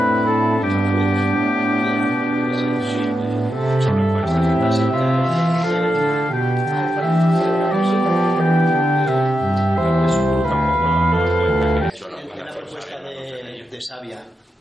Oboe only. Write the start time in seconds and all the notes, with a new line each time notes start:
Already playing: B4
0.26 A4
0.63 G4
3.52 E5
5.64 F5
6.33 G5
7.01 E5
7.72 D5
8.40 G5
9.08 E5
9.76 E5
10.44 F5
11.82 G5